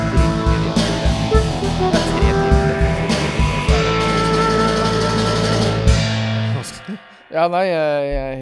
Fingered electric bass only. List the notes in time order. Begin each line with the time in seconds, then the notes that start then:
0.17 A1
0.47 A1
0.75 A1
1.06 A1
1.35 E1
1.64 E1
1.92 E1
2.22 E1
2.52 D2
2.81 E1
3.10 D2
3.39 G1
3.69 A1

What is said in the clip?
drillinger de har på trening. hmm. Det er tre timer defensiv drilling, og så er det to straffer, så drar de hjem. Ja, nei, jeg, jeg er